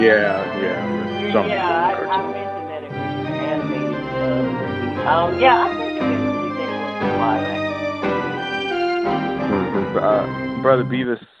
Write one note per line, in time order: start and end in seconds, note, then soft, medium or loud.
0.00 0.74 F#1 medium
0.00 0.20 F#3 loud
0.00 0.36 A3 medium
0.00 0.38 A3 medium
0.00 0.37 D4 medium
0.00 0.19 F#5 loud
0.00 0.40 F#5 medium
0.00 0.19 F#6 loud
0.20 0.38 E3 loud
0.20 0.38 E5 loud
0.20 0.38 E6 loud
0.38 0.73 C3 medium
0.38 0.73 A3 medium
0.38 0.74 A3 medium
0.38 0.55 D4 medium
0.38 0.74 D4 medium
0.38 0.74 C5 loud
0.38 0.73 C5 loud
0.38 0.74 A5 loud
0.38 0.74 C6 loud
0.56 0.74 D4 medium
0.74 2.69 G1 medium
0.74 1.10 B2 medium
0.74 1.09 G#3 medium
0.74 1.07 G#3 medium
0.74 1.07 F4 medium
0.74 1.09 F4 medium
0.74 1.09 B4 loud
0.74 1.10 B4 medium
0.74 1.12 G5 medium
0.74 1.10 B5 loud
1.09 1.45 G3 medium
1.09 1.44 G#3 medium
1.09 1.43 G#3 medium
1.09 1.43 F4 medium
1.09 1.44 F4 medium
1.09 1.48 D5 medium
1.09 1.45 G5 loud
1.09 1.44 G5 loud
1.09 1.45 G6 loud
1.44 1.81 F3 medium
1.44 1.80 G#3 medium
1.44 1.81 G#3 medium
1.44 1.80 F4 medium
1.44 1.81 F4 medium
1.44 1.81 F5 medium
1.44 1.82 F5 medium
1.44 1.80 F6 loud
1.80 2.54 D3 medium
1.80 2.72 B3 medium
1.80 2.71 B3 medium
1.80 2.73 G4 medium
1.80 2.52 D5 medium
1.80 2.53 D5 medium
1.80 2.71 G5 medium
1.80 2.52 D6 medium
2.89 3.22 G1 medium
2.89 3.23 G1 medium
2.89 3.22 G2 medium
2.89 3.38 C3 loud
2.89 3.22 G3 medium
2.89 3.22 G4 medium
2.89 3.22 G5 loud
3.23 3.58 D#2 loud
3.23 3.59 D#2 medium
3.23 3.59 D#3 medium
3.23 3.58 D#4 medium
3.23 3.58 D#4 loud
3.23 3.59 D#5 loud
3.23 3.59 D#5 medium
3.23 3.58 D#5 medium
3.23 3.59 D#6 loud
3.58 3.92 D2 loud
3.58 3.93 D2 medium
3.58 3.93 D3 medium
3.58 3.93 D4 medium
3.58 3.93 D5 loud
3.58 3.92 D5 medium
3.58 3.94 D5 medium
3.58 3.93 D6 loud
3.91 4.46 C2 loud
3.91 4.44 C2 medium
3.91 4.44 C3 loud
3.91 4.44 C4 loud
3.91 4.45 C4 loud
3.91 4.44 C5 loud
3.91 4.46 C5 loud
3.91 4.45 C5 medium
3.91 4.45 C6 loud
4.44 4.61 A#1 loud
4.44 4.62 A#1 loud
4.44 4.62 A#2 loud
4.44 4.62 A#3 loud
4.44 4.62 A#3 medium
4.44 4.51 A#4 loud
4.44 4.62 A#4 medium
4.44 4.62 A#5 loud
4.61 4.96 G1 loud
4.61 4.95 G1 loud
4.61 4.96 G2 medium
4.61 4.96 G3 medium
4.61 4.96 G4 loud
4.61 4.96 G4 medium
4.61 4.97 G4 medium
4.61 4.96 G5 loud
4.95 5.25 F1 medium
4.95 5.25 F2 loud
4.95 5.12 F3 medium
4.95 5.30 G#3 loud
4.95 5.12 C4 medium
4.95 5.12 D#4 medium
4.95 5.30 G#4 loud
4.95 5.30 G#4 medium
4.95 5.12 C5 medium
4.95 5.30 G#5 loud
5.30 5.65 F4 loud
5.30 5.67 F5 loud
5.30 5.65 F5 loud
5.30 5.64 F6 loud
5.65 5.98 D#4 loud
5.65 5.99 D#5 loud
5.65 6.03 D#5 loud
5.65 5.99 D#6 loud
5.98 6.27 G#1 loud
5.98 6.27 G#1 medium
5.98 6.28 G#2 loud
5.98 6.15 F3 loud
5.98 6.15 C4 loud
5.98 6.49 D4 loud
5.98 6.15 F4 medium
5.98 6.15 C5 loud
5.98 6.27 D5 loud
5.98 6.49 D5 loud
5.98 6.50 D6 loud
6.49 6.66 C4 loud
6.49 6.67 C5 loud
6.49 6.67 C6 loud
6.65 7.00 G#3 loud
6.65 7.00 G#4 loud
6.65 7.02 G#5 loud
7.00 7.29 G1 loud
7.00 7.29 G2 loud
7.00 7.48 G2 loud
7.00 7.34 G3 loud
7.00 7.17 G3 loud
7.00 7.17 B3 loud
7.00 7.17 D4 loud
7.00 7.35 G4 loud
7.00 7.37 G4 loud
7.00 7.17 G4 loud
7.00 7.35 G5 loud
7.34 7.68 D#4 loud
7.34 7.69 D#5 loud
7.34 7.68 D#5 loud
7.34 7.68 D#6 loud
7.69 8.02 D4 loud
7.69 8.03 D5 loud
7.69 8.03 D6 loud
8.02 8.31 F1 loud
8.02 8.32 F1 loud
8.02 8.32 F2 loud
8.02 8.19 G3 loud
8.02 8.37 B3 loud
8.02 8.19 D4 loud
8.02 8.19 G4 loud
8.02 8.36 B4 loud
8.02 8.38 B4 loud
8.02 8.37 B5 loud
8.36 8.69 G4 loud
8.36 8.73 G5 loud
8.36 8.70 G5 loud
8.36 8.71 G6 loud
8.70 9.04 F4 loud
8.70 9.05 F5 loud
8.70 9.04 F5 loud
8.70 9.05 F6 loud
9.04 9.33 D#2 loud
9.04 9.34 D#2 loud
9.04 9.39 G3 loud
9.04 9.21 G3 loud
9.04 9.21 C4 loud
9.04 9.21 D#4 medium
9.04 9.21 G4 loud
9.04 9.39 G4 loud
9.04 9.41 G4 loud
9.04 9.39 G5 loud
9.39 9.68 F1 medium
9.39 9.68 F1 loud
9.39 9.68 F2 loud
9.39 9.55 F3 medium
9.39 9.55 C4 medium
9.39 9.56 D4 loud
9.39 9.55 D4 medium
9.39 9.55 G#4 loud
9.39 9.45 D5 loud
9.39 9.57 D5 loud
9.39 9.56 D6 loud
9.56 9.74 A#3 loud
9.56 9.62 A#4 loud
9.56 9.76 A#4 loud
9.56 9.74 A#5 loud
9.73 10.03 G1 medium
9.73 10.04 G2 medium
9.73 9.90 F3 medium
9.73 9.90 G3 medium
9.73 10.10 B3 medium
9.73 9.91 D4 medium
9.73 9.91 G#4 medium
9.73 10.09 B4 medium
9.73 10.08 B4 medium
9.73 10.09 B5 medium
10.09 10.39 C2 medium
10.09 10.39 C3 medium
10.09 10.17 C3 soft
10.09 10.26 D#3 medium
10.09 10.26 G3 medium
10.09 10.26 C4 medium
10.09 10.80 C4 medium
10.09 10.26 G4 medium
10.09 10.79 C5 medium
10.09 10.81 C6 loud
10.18 10.24 C3 soft
10.25 10.32 C3 soft
10.33 10.39 C3 medium
10.40 10.47 C3 medium
10.48 10.55 C3 medium
10.56 10.62 C3 medium
10.63 10.70 C3 medium
10.71 10.77 C3 medium
10.78 10.85 C3 loud
10.86 10.93 C3 medium
10.94 11.00 C3 loud
11.01 11.05 C3 medium